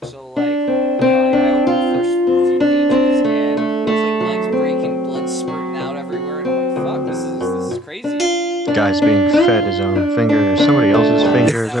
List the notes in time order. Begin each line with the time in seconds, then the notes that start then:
0.02 D2
0.36 D4
0.67 C4
0.99 D2 C4
1.33 D4
1.67 F4
1.94 D2
2.27 C4
2.60 D4
2.89 D2 C4
3.24 A3
3.57 A3
3.87 D2 A3
4.20 F#3
4.52 C4
4.83 D2
5.15 F#4
5.48 F#3
5.80 D2
6.12 F#4
6.45 C4
6.76 D2
7.07 E2
7.40 F#2
7.71 G2
8.04 D4
8.20 F4
8.67 G2 D4
9.02 D4
9.33 F4
9.62 G2
9.95 D4
10.01 D4
10.29 D4
10.57 E2 D4
10.90 F2
10.94 A3
11.23 G2 A3